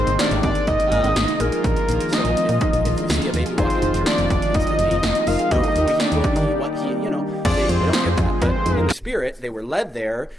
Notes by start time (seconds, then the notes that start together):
Already playing: C3 D#3 G#3 A#3 C4 D#4 G#4 A#4 C5
0.07 G#1, closed hi-hat
0.19 D4 D5, snare, closed hi-hat
0.31 G#1, closed hi-hat
0.43 G#1 C4 D5, kick, closed hi-hat
0.55 closed hi-hat
0.67 G#1 D#4 D#5, kick, closed hi-hat
0.80 closed hi-hat
0.92 G#1, closed hi-hat
1.04 G#1 C4, closed hi-hat
1.16 G#1, snare, closed hi-hat
1.28 D#4, closed hi-hat
1.40 A#1 D#3 F3 D#4 F4 G#4 A#4, closed hi-hat
1.52 G#4, closed hi-hat
1.64 A#1 D4 A#4, kick, closed hi-hat
1.76 closed hi-hat
1.88 A#1 D#4, closed hi-hat
2.00 closed hi-hat
2.13 D4 D#5, snare, closed hi-hat
2.25 A#1, closed hi-hat
2.37 C4, closed hi-hat
2.49 A#2, closed hi-hat
2.61 D#4, kick, closed hi-hat
2.73 A#1, closed hi-hat
2.85 A#1, closed hi-hat
2.98 D4, closed hi-hat
3.10 D2, snare, closed hi-hat
3.22 D#4, closed hi-hat
3.34 D#2, closed hi-hat
3.46 G#4, closed hi-hat
3.58 F1 F3 C4 D#4 F4 G#4 C5, kick, closed hi-hat
3.70 closed hi-hat
3.82 F1 D#4, closed hi-hat
3.94 F1, closed hi-hat
4.06 D4 D5, snare, closed hi-hat
4.18 F1, closed hi-hat
4.30 F1 C4 D5, kick, closed hi-hat
4.42 closed hi-hat
4.54 F1 D#4 D#5, kick, closed hi-hat
4.67 closed hi-hat
4.79 F1, closed hi-hat
4.91 F1 C4, closed hi-hat
5.03 F1, snare, closed hi-hat
5.15 D#4, closed hi-hat
5.27 F1 D#4 F4 A#4 F5, open hi-hat
5.39 G#4, closed hi-hat
5.51 D#2 G3 A#3 D4 D#4 G4 D#5, kick, closed hi-hat
5.64 closed hi-hat
5.76 D#2 F4, closed hi-hat
5.88 closed hi-hat
6.00 D#4 D5, snare, closed hi-hat
6.12 D#2, closed hi-hat
6.24 D4, kick, closed hi-hat
6.36 D#3, closed hi-hat
6.48 D#4
6.60 D#4
6.85 C4
7.09 D4
7.33 G4
7.45 F2 C3 F3 G#3 C4 F4 G#4 D5, kick, closed hi-hat, crash
7.57 D4
7.69 F2 C4 C5, closed hi-hat
7.81 F2
7.93 C4, snare, closed hi-hat
8.06 F2
8.17 F2 D4, kick, closed hi-hat
8.42 F2 C4 C5, kick, closed hi-hat
8.66 F2 D#4, closed hi-hat
8.78 F2 D#4